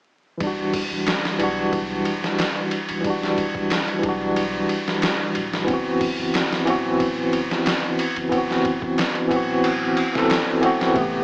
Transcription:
0.38 E1 E3 G3, kick, ride
0.44 D4 F#4
0.74 E1, kick, open hi-hat
0.91 E1
1.07 snare, ride
1.25 snare
1.39 B1 E3 G3 D4, ride
1.44 F#4
1.73 kick, ride
2.05 E1, ride
2.24 snare
2.39 snare, ride
2.71 ride
2.89 E1, ride
3.01 E3 G3, kick, ride
3.07 D4 F#4
3.23 snare
3.38 E1, kick, ride
3.55 E1, kick
3.70 snare, ride
3.88 ride
3.99 E3 G3
4.03 B1 D4, kick, ride
4.09 F#4
4.36 ride
4.69 ride
4.88 snare
5.02 snare, ride
5.35 D1, ride
5.53 snare
5.64 E3 B3
5.68 F#1 C4, kick, ride
5.73 F#4
6.01 F#1, kick, open hi-hat
6.19 F#1
6.34 snare, ride
6.53 snare
6.65 D1 E3 B3 C4, ride
6.70 F#4
7.00 kick, ride
7.33 F#1, ride
7.51 snare
7.66 snare, ride
7.99 ride
8.16 F#1, ride
8.29 E3 B3, kick, ride
8.35 C4 F#4
8.51 snare
8.65 F#1, kick, ride
8.82 F#1, kick
8.98 snare, ride
9.15 ride
9.27 D1 E3 B3, kick, ride
9.34 C4 F#4
9.64 ride
9.97 ride
10.13 E3 B3 C4, snare
10.18 A4
10.30 snare, ride
10.61 E1 E3 B3 C4, ride
10.66 F#4
10.81 snare
10.92 C3 A3, kick, ride
10.96 A1 B3
11.01 G4

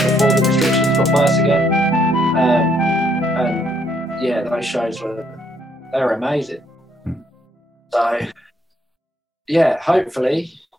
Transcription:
Already playing: C3 E3 G3 C4 E4 G4 D#5
0.09 closed hi-hat
0.19 G3 E5, closed hi-hat
0.30 closed hi-hat
0.37 C4 C5, closed hi-hat
0.44 closed hi-hat
0.62 E4 E5, snare, clap, closed hi-hat
0.73 closed hi-hat
0.84 C3, closed hi-hat
0.95 closed hi-hat
1.05 E3 E5, closed hi-hat
1.16 closed hi-hat
1.27 G3, closed hi-hat
1.48 E3 B3 E5
1.70 G3 G5
1.92 B3 A5
2.13 E4 B5
2.35 E5 A5
2.56 E3
2.78 G3 G5
3.00 B3
3.21 E3 E5
3.43 G3 F#5
3.65 B3 G5
3.86 E4 E5
4.08 E5
4.29 E3 D#5
4.51 G3 G5
4.73 B3
4.94 C3 E3 C4 G4 C5
5.16 E3 E5
5.37 G3 F#5
5.59 C4 G5
5.80 E4 F#5
6.02 C3
6.23 E3 E5
6.45 G3
6.67 C3 C5
6.88 E3 D#5
7.10 G3 E5
7.31 C4 C5
7.53 E4 E5
7.75 C3
7.96 E3 E5
8.18 G3

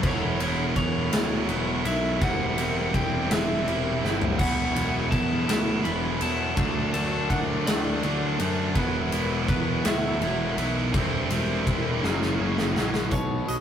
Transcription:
0.03 E1 E2 B2 E3 F#3 B3 E4 C#5, kick, ride
0.39 E1 F#3 B3 E4, ride
0.75 E2 E3 F#3 B3 E4 C#5, kick, ride
1.11 D2 E3 F#3 B3 E4, snare, ride
1.47 E1 E3 F#3 B3 E4, ride
1.83 B1 F#3 B3 E4 E5, ride
2.20 E1 C3 E3 G3 C4 E4 F#5, kick, ride
2.57 E1 G3 C4 E4, ride
2.93 E1 E3 G3 C4 E4 G5, kick, ride
3.30 E1 E3 G3 C4 E4 E5, snare, ride
3.67 E1 E3 G3 C4 E4, ride
4.02 G1 G3 C4 E4, snare
4.22 floor tom
4.38 E1 E2 B2 E3 F#3 B3 E4 F#5, kick, crash
4.75 E1 F#3 B3 E4, ride
5.10 E2 E3 F#3 B3 E4 A5, kick, ride
5.47 D2 F#3 B3 E4, snare, ride
5.51 E3
5.82 E1 E3 F#3 B3 E4 B5, ride
6.19 E2 F#3 B3 E4 A5, ride
6.55 D2 D3 F#3 A3 D4, kick, ride
6.92 D2 F#3 A3 D4 A5, ride
7.28 D2 D3 F#3 A3 D4 F#5, kick, ride
7.65 D2 D3 F#3 A3 D4 D5, snare, ride
8.01 D2 D3 F#3 A3 D4, ride
8.38 F#2 F#3 A3 D4, ride
8.74 E1 E2 B2 E3 F#3 B3 E4 B4, kick, ride
8.78 E3
9.11 E1 F#3 B3 E4, ride
9.48 E2 E3 F#3 B3 E4 B4, kick, ride
9.84 D2 E3 F#3 B3 E4 E5, snare, ride
10.21 E1 E3 F#3 B3 E4, ride
10.57 B1 F#3 B3 E4, ride
10.93 E1 C3 E3 G3 C4 E4, kick, ride
11.30 E1 G3 C4 E4, ride
11.66 E1 E3 G3 C4 E4, kick, ride
12.03 F#1 F#2 C#3 F#3 A#3 C#4, snare
12.22 snare
12.38 F#1 C#3 F#3 A#3 C#4
12.58 snare
12.75 A#1 F#3 A#3 C#4, snare
12.94 snare
13.11 B1 B2 D#3 F#3 B3 F#4 C#5, kick, closed hi-hat
13.46 B1 B2 D#3 F#3 B3 F#4 D#5, closed hi-hat

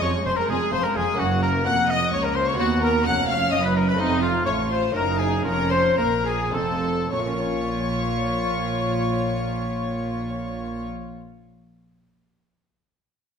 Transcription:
Already playing: G#3 C#4 G#4
0.01 F1 F2 F3 C#5 C#6
0.15 G#3
0.24 F1 F2 F3 C5 C6
0.37 G#3 A#4 A#5
0.48 F1 F2 F3 G#4 G#5
0.61 G#3
0.71 F1 F2 F3 C5 C6
0.84 G#3 A#4 A#5
0.94 F1 F2 F3 G#4 G#5
1.08 G#3
1.14 A#3 C#4 F#4
1.18 F#1 F#2 A#3 F#4 F#5
1.42 A#4 A#5
1.65 F1 F2 F#5 F#6
1.88 D#5 D#6
2.12 C#2 A#3 C#5 C#6
2.24 A#4 A#5
2.34 C5 C6
2.47 C#5 C#6
2.53 B3 F#4
2.58 D#2 B3 F#4 F#5
2.81 A#4 A#5
3.05 F1 F2 C#4 F#5 F#6
3.28 F5 F6
3.51 F#1 F#2 D#5 D#6
3.62 B4 B5
3.75 A#4 A#5
3.85 B4 B5
3.93 A3 C4 D#4 F4
3.98 F1 F2 C4 D#4 D#5
4.22 F4 F5
4.45 A1 A2 F4 C#5 C#6
4.70 C5 C6
4.90 F#1 A#3 C#4 A#4
4.94 F#2 D#4 A#4 A#5
5.19 G#4 G#5
5.41 F1 F2 A#3 C#4 F4 A#4
5.45 F2 C#4 A#5
5.71 C5 C6
5.97 A#1 A#2 A#3 A#4 A#5
6.26 G#4 G#5
6.50 F1 F2 C4 D#4 F4 A5
6.54 F2 A4
7.12 A#1 A#2 F4 C#5 C#6
7.19 A#3
7.26 C#4
7.33 F4
7.40 C#5

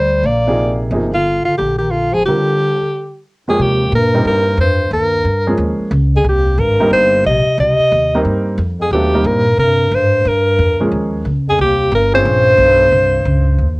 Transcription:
Already playing: D2 G3 C5
0.23 A#1 A#3 D5
0.47 C3 F3 A#3 D#4 G#4
0.91 G1 C3 F3 A#3 D#4 G#4
1.13 D3 F4
1.45 D3 F4, muted upright bass stroke
1.57 A#1 D3 G4
1.78 D#3 G4
1.91 D3 F4
2.11 G#1 F3 G#4
2.25 D3 G3 C4 F4 G4 A#4
3.48 F2 F3 G#3 A#3 G4 G#4 C#5
3.59 D#2 C3 G4
3.92 G2 A#2 A#4
4.14 G3 A#3 C4 D#4 A#4
4.25 G2 A#4
4.57 F2 G2 C5
4.91 D#2 G2 A#4
5.25 G2
5.47 F3 G#3 A#3 C#4 G#4
5.58 D#2
5.79 muted upright bass stroke
5.91 C#2
6.15 F2 G#4
6.24 C2 D#2
6.29 G4
6.58 G#1 G2 A#4
6.80 G3 A#3 C4 D#4 A#4
6.90 G1 G2 C5
7.24 A#1 C3 D#5
7.45 muted upright bass stroke
7.58 C2 C3 D#5
7.79 muted upright bass stroke
7.92 D#2
8.15 G3 A#3 C4 D#4 A#4
8.25 G2
8.58 F2
8.79 F2 G#4
8.91 D#2 F#3 A3 B3 D4 G4 A4
9.14 G3 A#3 C4 D#4 A#4
9.24 G2 A#2 A#4
9.58 G2 C3 A#4
9.92 G2 G#2 C5
10.25 G2 A#4
10.59 F2
10.80 F3 G#3 A#3 C#4 G#4, muted upright bass stroke
10.92 D#2
11.25 C#2
11.48 F2 G#4
11.59 C2 D#2 G4
11.92 G1 G2 A#4
12.14 G2 C4 C#4 F4 G#4 C5
12.25 A#1
12.58 B1
12.92 C2
13.25 C#2
13.58 D#2

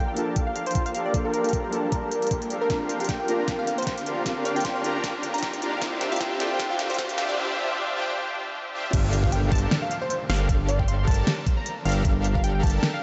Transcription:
Already playing: F3 A#3 D4 F4 G4 A4 A#4 F5 A5, riser
0.08 G5
0.15 A#3 D4 F4 G4 A4 A#4 A5, closed hi-hat
0.19 A#4
0.36 kick, closed hi-hat
0.47 F5
0.56 F5, closed hi-hat
0.66 C5, closed hi-hat
0.71 closed hi-hat
0.75 C5, kick, closed hi-hat
0.86 F5, closed hi-hat
0.95 D4 G4 A4 A#4 F5, closed hi-hat
1.06 D5
1.13 A#3 D4 F4 G4 A4 A#4 F5, kick, closed hi-hat
1.25 A#4
1.34 A#4, closed hi-hat
1.43 A#3 D4 F4 A4, closed hi-hat
1.49 closed hi-hat
1.53 A#4, kick, closed hi-hat
1.64 A#4
1.70 A#3 D4 F4 G4 A4 A#4 A5, closed hi-hat
1.74 A#4
1.92 A#4, kick, closed hi-hat
2.12 closed hi-hat
2.22 closed hi-hat
2.27 closed hi-hat
2.31 kick, closed hi-hat
2.42 closed hi-hat
2.50 D4 G4 A4 A#4 F5, closed hi-hat
2.61 A#4
2.69 D3 C4 D4 F4 G4 A#4 F5, kick, snare, closed hi-hat
2.89 closed hi-hat
2.99 C4 D4 F4 G4 F5, closed hi-hat
3.05 closed hi-hat
3.09 G5, kick, snare, closed hi-hat
3.20 G5
3.26 C4 D4 F4 G4 A#4 A#5, closed hi-hat
3.30 A#4
3.48 kick, snare, closed hi-hat
3.59 F5
3.67 F5, closed hi-hat
3.78 C5, closed hi-hat
3.82 closed hi-hat
3.87 C5, kick, snare, closed hi-hat
3.98 closed hi-hat
4.06 D4 F4 G4 A#4 F5, closed hi-hat
4.25 C4 D4 F4 G4 A#4 F5, kick, snare, closed hi-hat
4.45 D5, closed hi-hat
4.55 C4 D4 F4 G4 G5, closed hi-hat
4.60 closed hi-hat
4.65 C6, kick, snare, closed hi-hat
4.75 C6
4.82 C4 D4 F4 G4 A#4 A#5, closed hi-hat
5.04 kick, snare, closed hi-hat
5.23 closed hi-hat
5.34 A#5, closed hi-hat
5.38 closed hi-hat
5.43 A#5, kick, snare, closed hi-hat
5.53 closed hi-hat
5.62 D4 F4 G4 A#4 F5, closed hi-hat
5.80 F3 C4 D4 E4 F4 G4 C5 E5, kick, snare, closed hi-hat
6.01 snare, closed hi-hat
6.11 C4 E4 F4 G4 F5, closed hi-hat
6.16 closed hi-hat
6.20 G5, kick, snare, closed hi-hat
6.31 G5
6.38 C4 D4 E4 F4 G4 C5 G5, snare, closed hi-hat
6.42 A4
6.60 kick, snare, closed hi-hat
6.70 F5
6.79 F5, snare, closed hi-hat
6.90 C5, closed hi-hat
6.94 closed hi-hat
6.98 C5, kick, snare, closed hi-hat
7.09 F5, closed hi-hat
7.18 D4 F4 G4 C5 E5 F5, snare, closed hi-hat
7.29 D5
7.37 D4 F4 G4 C5 E5
7.96 D4 F4 G4 C5 G5
8.74 D4 F4 G4 C5 E5
8.93 G1 D4 G4 A4 A#4 F5, kick, closed hi-hat, crash, downlifter
9.13 closed hi-hat
9.24 F5, kick
9.32 G5, closed hi-hat
9.43 G5
9.52 G1 D4 G4 A4 A#4 A5, kick, closed hi-hat
9.55 closed hi-hat
9.58 closed hi-hat
9.71 snare, closed hi-hat
9.82 F5
9.91 F5, closed hi-hat
10.02 C5
10.10 C5, closed hi-hat
10.30 G1 D4 G4 A4 A#4 F5, snare, closed hi-hat
10.33 closed hi-hat
10.36 closed hi-hat
10.49 G1 D4 G4 A4 A#4 F5, kick, closed hi-hat
10.69 D5, closed hi-hat
10.79 G5, kick
10.88 C6, closed hi-hat
10.99 C6
11.07 G1 D4 G4 A4 A#4 A5, kick, closed hi-hat
11.11 closed hi-hat
11.14 closed hi-hat
11.27 snare, closed hi-hat
11.47 kick, closed hi-hat
11.57 A#5
11.66 A#5, closed hi-hat
11.85 G1 D4 G4 A4 A#4 F5, closed hi-hat
11.89 closed hi-hat
11.92 closed hi-hat
12.05 G1 D4 G4 A4 A#4 F5, kick, closed hi-hat
12.24 closed hi-hat
12.35 F5, kick
12.44 G5, closed hi-hat
12.55 G5
12.63 G1 D4 G4 A4 A#4 A5, kick, closed hi-hat
12.67 closed hi-hat
12.70 closed hi-hat
12.83 snare, closed hi-hat
12.94 F5

